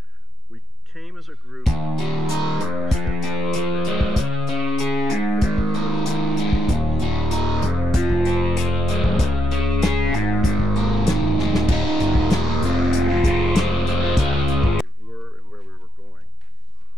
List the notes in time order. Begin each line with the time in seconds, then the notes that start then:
1.66 D#2, kick, closed hi-hat
1.98 G3, closed hi-hat
2.29 D#4, closed hi-hat
2.60 F2, closed hi-hat
2.91 F3, kick, closed hi-hat
3.07 kick
3.22 C4, closed hi-hat
3.53 F3, closed hi-hat
3.85 G#3, closed hi-hat
4.01 kick
4.16 C#3, kick, closed hi-hat
4.47 C#4, closed hi-hat
4.78 G#4, closed hi-hat
5.10 G#2, closed hi-hat
5.41 D#3, kick, closed hi-hat
5.58 kick
5.74 A#3, closed hi-hat
6.06 D#3, closed hi-hat
6.37 G#3, closed hi-hat
6.53 kick
6.69 D#1 D#2, kick, closed hi-hat
6.99 D#1 G3, closed hi-hat
7.31 D#4, closed hi-hat
7.62 F1 F2, closed hi-hat
7.94 F3, kick, closed hi-hat
8.10 F1, kick
8.25 C4, closed hi-hat
8.57 F3, closed hi-hat
8.88 G#3, closed hi-hat
9.04 F1, kick
9.19 C#2 C#3, kick, closed hi-hat
9.51 C#4, closed hi-hat
9.82 G#4, snare, closed hi-hat
10.12 G#1 G#2, closed hi-hat
10.44 G#1 D#3, kick, closed hi-hat
10.59 G#1, kick
10.76 A#3, closed hi-hat
11.07 D#3, snare, closed hi-hat
11.22 G1
11.38 F1 G#3, snare
11.53 D#1, snare
11.68 D#1 D#2 A#2 D#3 G3 A#3 D#4, kick, crash
11.85 D#3 G3 A#3 D#4
12.00 G1, closed hi-hat
12.15 E1, kick
12.30 D#2 A#2 D#3 G3 A#3 D#4, snare, closed hi-hat
12.47 D#3 G3 A#3 D#4
12.62 F1 F2 C3 F3 G#3 C4 F4, closed hi-hat
12.78 F3 G#3 C4 F4
12.93 closed hi-hat
13.08 F3 G#3 C4 F4
13.24 F1 F3 G#3 C4 F4, kick, closed hi-hat
13.54 F2 C3 F3 G#3 C4 F4, snare, closed hi-hat
13.69 F3 G#3 C4 F4
13.85 F3 G#3 C4 F4, closed hi-hat
14.01 F3 G#3 C4 F4
14.17 C#2 C#3 G#3 C#4 F4 G#4, kick, closed hi-hat
14.33 C#4 F4 G#4
14.48 closed hi-hat
14.63 G1, kick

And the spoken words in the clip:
We came as a group and we stepped out in faith. And faith is what's going to take us. And everybody just kind of thought about it for a minute, and we all agreed that was the perfect name for where we were and where we were going.